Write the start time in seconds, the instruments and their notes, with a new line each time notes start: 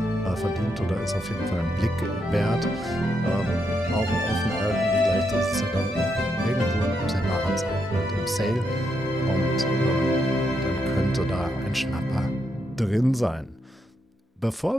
Already playing: double bass section A1, cello section A2, viola section A3, french horn section A3, flute section A4, violin section A4 A5, clarinet A4, oboe D5
0.34 double bass section G1, cello section G2, french horn section G3, viola section G3, flute section G4, clarinet G4, violin section G4 G5
0.55 double bass section E1, cello section E2, french horn section E3, viola section E3, flute section E4, violin section E4 E5, clarinet E4
0.75 double bass section F1, cello section F2, french horn section F3, viola section F3, violin section F4 F5, flute section F4, clarinet F4
0.96 double bass section G1, cello section G2, oboe B4, violin section D5 D6, flute section D5, clarinet D5
1.38 french horn section B3 D4, viola section B3 D4, flute section C5, clarinet C5, violin section C5 C6
1.58 double bass section F1, cello section F2, violin section B4 B5, clarinet B4, flute section B4, oboe D5
2.01 viola section G3 D4, french horn section G3 D4, violin section A4 A5, flute section A4, clarinet A4
2.21 double bass section E1, cello section E2, flute section G4, violin section G4 G5, clarinet G4, oboe E5
2.42 oboe C5
2.62 viola section G3 C4, french horn section G3 C4, oboe E5
2.83 double bass section E1, cello section E2, violin section F4 F5, flute section F4, clarinet F4, oboe G5
3.04 clarinet B4, flute section B4, violin section B4 B5
3.24 french horn section G3 C4, viola section G3 C4, flute section E5, violin section E5 E6, clarinet E5
3.45 double bass section F1, cello section F2, viola section A3 C4, flute section D5, violin section D5 D6, clarinet D5, oboe F5
3.67 double bass section F1, cello section F2, viola section A3 C4
3.86 double bass section F1, cello section F2, french horn section A3 C4, viola section A3 C4, flute section F5, violin section F5 F6, clarinet F5
4.06 double bass section F1, cello section F2, oboe D5, flute section A5, violin section A5 A6, clarinet A5
4.10 viola section A3 C4
4.28 double bass section F1, cello section F2, viola section A3 C4, flute section G5, violin section G5 G6, clarinet G5
4.48 double bass section F1, cello section F2, french horn section A3 C4, viola section A3 C4, flute section F5, violin section F5 F6, clarinet F5
4.69 double bass section G1, cello section G2, timpani G2, viola section G3 B3, violin section E5 E6, flute section E5, clarinet E5
4.90 double bass section G1, cello section G2, viola section G3 B3
5.10 double bass section G1, cello section G2, french horn section G3 B3, viola section G3 B3
5.31 double bass section G1, cello section G2, viola section G3 B3, violin section D5 D6, flute section D5, oboe D5, clarinet D5
5.52 double bass section G1, cello section G2, viola section G3 B3, flute section C5, clarinet C5, violin section C5 C6
5.73 double bass section G1, cello section G2, french horn section G3 B3, viola section G3 B3, violin section D5 D6, clarinet D5, flute section D5
5.94 double bass section E1, cello section E2, viola section G3 C4, violin section E5 E6, clarinet E5, flute section E5, oboe G5
6.16 double bass section E1, cello section E2, viola section G3 C4, flute section C5, violin section C5 C6, clarinet C5
6.36 double bass section E1, cello section E2, french horn section G3 C4, viola section G3 C4, flute section D5, clarinet D5, violin section D5 D6
6.58 double bass section F1, cello section F2, viola section A3 D4, violin section C5 C6, clarinet C5, flute section C5, oboe F5
6.80 double bass section F1, cello section F2, viola section A3 D4, flute section D5, clarinet D5, violin section D5 D6
6.91 violin section B4 B5, clarinet B4, flute section B4
7.01 double bass section F1, cello section F2, french horn section A3 D4, viola section A3 D4, violin section A4 A5, clarinet A4, flute section A4
7.22 double bass section G1, cello section G2, viola section G3 E4, violin section C5 C6, clarinet C5, flute section C5, oboe E5
7.45 double bass section G1, cello section G2, viola section G3 E4, clarinet B4, violin section B4 B5, flute section B4
7.68 double bass section G1, cello section G2, french horn section G3 E4, viola section G3 E4, clarinet A4, violin section A4 A5, flute section A4
7.91 double bass section G1, timpani G2, cello section G2, viola section G3 F4, clarinet B4, violin section B4 B5, flute section B4, oboe D5
7.99 timpani G2
8.08 timpani G2
8.14 double bass section G1, cello section G2, timpani G2, viola section G3 F4
8.25 timpani G2
8.33 timpani G2
8.38 double bass section G1, cello section G2, timpani G2, french horn section G3 F4, viola section G3 F4
8.51 timpani G2
8.62 double bass section C2, cello section C3, timpani C3, french horn section G3 E4, viola section G3 E4, oboe E4, violin section C5 C6, clarinet C5, flute section C5
8.70 timpani C3
8.77 timpani C3
8.83 timpani C3
8.90 timpani C3
8.95 timpani C3
9.03 timpani C3
9.09 timpani C3
9.16 timpani C3
9.21 timpani C3
9.28 timpani C3
9.34 timpani C3
9.41 timpani C3
9.48 timpani C3
9.54 timpani C3
9.61 timpani C3
9.67 timpani C3
9.74 timpani C3
9.81 timpani C3
9.87 timpani C3
9.93 timpani C3
9.99 timpani C3
10.06 timpani C3
10.12 timpani C3
10.19 timpani C3
10.26 timpani C3
10.39 timpani C3
10.45 timpani C3
10.51 timpani C3
10.58 timpani C3
10.64 timpani C3
10.71 timpani C3
10.78 timpani C3
10.85 timpani C3
10.92 timpani C3
10.99 timpani C3
11.05 timpani C3
11.11 timpani C3
11.18 timpani C3
11.24 timpani C3
11.30 timpani C3
11.36 timpani C3
11.42 timpani C3
11.49 timpani C3
11.55 timpani C3
11.62 timpani C3
11.69 timpani C3
11.75 timpani C3
11.82 timpani C3
11.89 timpani C3
11.95 timpani C3
12.01 timpani C3
12.08 timpani C3
12.14 timpani C3
12.21 timpani C3
12.27 timpani C3
12.34 timpani C3
12.41 timpani C3
12.47 timpani C3
12.54 timpani C3
12.60 timpani C3
12.66 timpani C3
12.73 timpani C3
12.80 timpani C3
12.87 timpani C3
12.94 timpani C3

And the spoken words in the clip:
äh, verdient oder ist auf jeden Fall ein Blick wert ähm, Augen offen halten. Vielleicht ist es ja dann irgendwo in absehbarer Zeit bald im Sale und ähm, dann könnte da ein Schnapper drin sein. Bevor